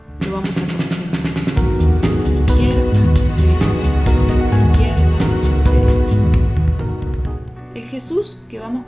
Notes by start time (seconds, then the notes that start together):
0.21 snare
0.44 snare
0.56 snare
0.68 snare
0.79 snare
0.91 snare
1.13 snare
1.24 snare
1.36 snare
1.47 snare
1.56 G#1 D#3 F#3 G#3 B3 D#4 F#4 A#4, kick, closed hi-hat
1.80 D#2, closed hi-hat
1.91 muted fingered electric bass stroke
2.02 G#1 B3 D#4 F#4 G#4, snare, closed hi-hat
2.25 C#2, closed hi-hat
2.48 B3 D#4 F#4 B4, kick, closed hi-hat
2.59 G#1
2.71 kick, closed hi-hat
2.81 muted fingered electric bass stroke
2.92 G#2, snare, closed hi-hat
3.04 D#2
3.15 G#1, kick, closed hi-hat
3.37 D#2, closed hi-hat
3.49 muted fingered electric bass stroke
3.60 G#1 B3 D#4 F#4 G#4, snare, closed hi-hat
3.83 C#2, closed hi-hat
4.06 B3 D#4 F#4 A#4, kick, snare, closed hi-hat
4.17 G#1
4.29 D#5, kick, snare, closed hi-hat
4.41 F#5
4.52 G#2 G#5, snare, closed hi-hat
4.63 D#2
4.74 G#1, kick, closed hi-hat
4.97 D#2, closed hi-hat
5.09 muted fingered electric bass stroke
5.20 G#1 B3 D#4 F#4 A#4, snare, closed hi-hat
5.43 C#2, snare, closed hi-hat
5.65 B3 D#4 F#4 B4, kick, snare, closed hi-hat
5.77 G#1
5.88 kick, snare, closed hi-hat
6.00 muted fingered electric bass stroke
6.11 G#2, closed hi-hat
6.23 D#2
6.34 G#1, kick
6.57 D#2, kick
6.68 muted fingered electric bass stroke, high tom
6.79 G#1 B3 D#4 F#4 A#4, mid tom
7.02 C#2, kick
7.14 kick
7.25 B3 D#4 F#4 G#4, kick
7.37 G#1
7.48 F#5, kick
7.59 floor tom
7.71 G#2 D#5, snare
7.83 D#2